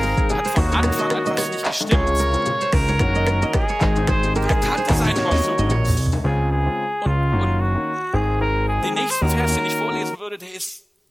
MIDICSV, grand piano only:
0, 0, Header, 1, 2, 480
1, 0, Start_track
1, 0, Key_signature, -5, "major"
1, 0, Tempo, 540541
1, 1703, Time_signature, 4, 2, 24, 8
1, 9021, End_track
2, 0, Start_track
2, 0, Title_t, "Grand piano"
2, 0, Program_c, 0, 0
2, 0, Note_on_c, 0, 51, 90
2, 0, Note_on_c, 0, 56, 84
2, 0, Note_on_c, 0, 60, 89
2, 0, Note_on_c, 0, 68, 108
2, 123, Note_off_c, 0, 51, 0
2, 124, Note_off_c, 0, 56, 0
2, 125, Note_off_c, 0, 60, 0
2, 125, Note_off_c, 0, 68, 0
2, 153, Note_on_c, 0, 51, 80
2, 155, Note_on_c, 0, 56, 73
2, 157, Note_on_c, 0, 60, 69
2, 159, Note_on_c, 0, 68, 86
2, 294, Note_off_c, 0, 51, 0
2, 295, Note_off_c, 0, 56, 0
2, 296, Note_off_c, 0, 60, 0
2, 297, Note_off_c, 0, 68, 0
2, 501, Note_on_c, 0, 51, 99
2, 503, Note_on_c, 0, 58, 88
2, 504, Note_on_c, 0, 61, 86
2, 506, Note_on_c, 0, 66, 108
2, 725, Note_off_c, 0, 51, 0
2, 726, Note_off_c, 0, 58, 0
2, 727, Note_off_c, 0, 61, 0
2, 728, Note_off_c, 0, 66, 0
2, 741, Note_on_c, 0, 51, 95
2, 742, Note_on_c, 0, 58, 86
2, 744, Note_on_c, 0, 61, 88
2, 746, Note_on_c, 0, 66, 105
2, 1082, Note_off_c, 0, 51, 0
2, 1083, Note_off_c, 0, 58, 0
2, 1084, Note_off_c, 0, 61, 0
2, 1085, Note_off_c, 0, 66, 0
2, 1113, Note_on_c, 0, 51, 79
2, 1115, Note_on_c, 0, 58, 72
2, 1116, Note_on_c, 0, 61, 72
2, 1118, Note_on_c, 0, 66, 86
2, 1254, Note_off_c, 0, 51, 0
2, 1255, Note_off_c, 0, 58, 0
2, 1256, Note_off_c, 0, 61, 0
2, 1256, Note_off_c, 0, 66, 0
2, 1701, Note_on_c, 0, 49, 96
2, 1703, Note_on_c, 0, 56, 87
2, 1705, Note_on_c, 0, 48, 83
2, 1707, Note_on_c, 0, 65, 104
2, 2043, Note_off_c, 0, 49, 0
2, 2044, Note_off_c, 0, 56, 0
2, 2045, Note_off_c, 0, 48, 0
2, 2045, Note_off_c, 0, 65, 0
2, 2074, Note_on_c, 0, 49, 78
2, 2075, Note_on_c, 0, 56, 73
2, 2077, Note_on_c, 0, 60, 73
2, 2079, Note_on_c, 0, 65, 88
2, 2214, Note_off_c, 0, 49, 0
2, 2215, Note_off_c, 0, 56, 0
2, 2216, Note_off_c, 0, 60, 0
2, 2217, Note_off_c, 0, 65, 0
2, 2662, Note_on_c, 0, 51, 96
2, 2664, Note_on_c, 0, 58, 89
2, 2665, Note_on_c, 0, 61, 89
2, 2667, Note_on_c, 0, 66, 108
2, 3003, Note_off_c, 0, 51, 0
2, 3004, Note_off_c, 0, 58, 0
2, 3005, Note_off_c, 0, 61, 0
2, 3006, Note_off_c, 0, 66, 0
2, 3033, Note_on_c, 0, 51, 76
2, 3035, Note_on_c, 0, 58, 73
2, 3037, Note_on_c, 0, 61, 70
2, 3039, Note_on_c, 0, 66, 82
2, 3174, Note_off_c, 0, 51, 0
2, 3175, Note_off_c, 0, 58, 0
2, 3176, Note_off_c, 0, 61, 0
2, 3177, Note_off_c, 0, 66, 0
2, 3382, Note_on_c, 0, 51, 91
2, 3384, Note_on_c, 0, 56, 90
2, 3385, Note_on_c, 0, 60, 88
2, 3387, Note_on_c, 0, 68, 105
2, 3606, Note_off_c, 0, 51, 0
2, 3606, Note_off_c, 0, 56, 0
2, 3607, Note_off_c, 0, 60, 0
2, 3608, Note_off_c, 0, 68, 0
2, 3622, Note_on_c, 0, 51, 92
2, 3624, Note_on_c, 0, 56, 84
2, 3625, Note_on_c, 0, 60, 88
2, 3627, Note_on_c, 0, 68, 103
2, 3963, Note_off_c, 0, 51, 0
2, 3964, Note_off_c, 0, 56, 0
2, 3965, Note_off_c, 0, 60, 0
2, 3966, Note_off_c, 0, 68, 0
2, 3994, Note_on_c, 0, 51, 79
2, 3995, Note_on_c, 0, 56, 72
2, 3998, Note_on_c, 0, 60, 71
2, 3999, Note_on_c, 0, 68, 83
2, 4134, Note_off_c, 0, 51, 0
2, 4135, Note_off_c, 0, 56, 0
2, 4136, Note_off_c, 0, 60, 0
2, 4137, Note_off_c, 0, 68, 0
2, 4342, Note_on_c, 0, 51, 92
2, 4343, Note_on_c, 0, 58, 89
2, 4345, Note_on_c, 0, 61, 85
2, 4347, Note_on_c, 0, 66, 105
2, 4565, Note_off_c, 0, 51, 0
2, 4566, Note_off_c, 0, 58, 0
2, 4567, Note_off_c, 0, 61, 0
2, 4568, Note_off_c, 0, 66, 0
2, 4581, Note_on_c, 0, 51, 94
2, 4583, Note_on_c, 0, 58, 84
2, 4585, Note_on_c, 0, 61, 89
2, 4586, Note_on_c, 0, 66, 102
2, 4923, Note_off_c, 0, 51, 0
2, 4923, Note_off_c, 0, 58, 0
2, 4924, Note_off_c, 0, 61, 0
2, 4925, Note_off_c, 0, 66, 0
2, 4953, Note_on_c, 0, 51, 78
2, 4955, Note_on_c, 0, 58, 70
2, 4957, Note_on_c, 0, 61, 73
2, 4958, Note_on_c, 0, 66, 85
2, 5094, Note_off_c, 0, 51, 0
2, 5095, Note_off_c, 0, 58, 0
2, 5096, Note_off_c, 0, 61, 0
2, 5097, Note_off_c, 0, 66, 0
2, 5542, Note_on_c, 0, 49, 84
2, 5543, Note_on_c, 0, 56, 78
2, 5545, Note_on_c, 0, 60, 78
2, 5547, Note_on_c, 0, 65, 92
2, 5883, Note_off_c, 0, 49, 0
2, 5884, Note_off_c, 0, 56, 0
2, 5885, Note_off_c, 0, 60, 0
2, 5886, Note_off_c, 0, 65, 0
2, 5914, Note_on_c, 0, 49, 70
2, 5915, Note_on_c, 0, 56, 66
2, 5917, Note_on_c, 0, 60, 66
2, 5919, Note_on_c, 0, 65, 78
2, 6054, Note_off_c, 0, 49, 0
2, 6055, Note_off_c, 0, 56, 0
2, 6056, Note_off_c, 0, 60, 0
2, 6057, Note_off_c, 0, 65, 0
2, 6501, Note_on_c, 0, 51, 88
2, 6503, Note_on_c, 0, 58, 82
2, 6505, Note_on_c, 0, 61, 78
2, 6507, Note_on_c, 0, 66, 95
2, 6843, Note_off_c, 0, 51, 0
2, 6844, Note_off_c, 0, 58, 0
2, 6845, Note_off_c, 0, 61, 0
2, 6845, Note_off_c, 0, 66, 0
2, 6873, Note_on_c, 0, 51, 71
2, 6875, Note_on_c, 0, 58, 66
2, 6876, Note_on_c, 0, 61, 64
2, 6878, Note_on_c, 0, 66, 75
2, 7014, Note_off_c, 0, 51, 0
2, 7015, Note_off_c, 0, 58, 0
2, 7016, Note_off_c, 0, 61, 0
2, 7017, Note_off_c, 0, 66, 0
2, 7221, Note_on_c, 0, 51, 88
2, 7223, Note_on_c, 0, 56, 80
2, 7224, Note_on_c, 0, 60, 74
2, 7226, Note_on_c, 0, 68, 94
2, 7445, Note_off_c, 0, 51, 0
2, 7446, Note_off_c, 0, 56, 0
2, 7447, Note_off_c, 0, 60, 0
2, 7448, Note_off_c, 0, 68, 0
2, 7461, Note_on_c, 0, 51, 85
2, 7462, Note_on_c, 0, 56, 76
2, 7464, Note_on_c, 0, 60, 76
2, 7466, Note_on_c, 0, 68, 94
2, 7802, Note_off_c, 0, 51, 0
2, 7803, Note_off_c, 0, 56, 0
2, 7804, Note_off_c, 0, 60, 0
2, 7805, Note_off_c, 0, 68, 0
2, 7833, Note_on_c, 0, 51, 73
2, 7835, Note_on_c, 0, 56, 62
2, 7836, Note_on_c, 0, 60, 67
2, 7838, Note_on_c, 0, 68, 78
2, 7974, Note_off_c, 0, 51, 0
2, 7975, Note_off_c, 0, 56, 0
2, 7976, Note_off_c, 0, 60, 0
2, 7977, Note_off_c, 0, 68, 0
2, 8181, Note_on_c, 0, 51, 88
2, 8183, Note_on_c, 0, 58, 77
2, 8185, Note_on_c, 0, 61, 81
2, 8187, Note_on_c, 0, 66, 101
2, 8405, Note_off_c, 0, 51, 0
2, 8406, Note_off_c, 0, 58, 0
2, 8407, Note_off_c, 0, 61, 0
2, 8408, Note_off_c, 0, 66, 0
2, 8421, Note_on_c, 0, 51, 91
2, 8423, Note_on_c, 0, 58, 80
2, 8424, Note_on_c, 0, 61, 80
2, 8426, Note_on_c, 0, 66, 96
2, 8763, Note_off_c, 0, 51, 0
2, 8763, Note_off_c, 0, 58, 0
2, 8764, Note_off_c, 0, 61, 0
2, 8765, Note_off_c, 0, 66, 0
2, 8793, Note_on_c, 0, 51, 69
2, 8794, Note_on_c, 0, 58, 62
2, 8797, Note_on_c, 0, 61, 61
2, 8798, Note_on_c, 0, 66, 77
2, 8934, Note_off_c, 0, 51, 0
2, 8935, Note_off_c, 0, 58, 0
2, 8936, Note_off_c, 0, 61, 0
2, 8937, Note_off_c, 0, 66, 0
2, 9021, End_track
0, 0, End_of_file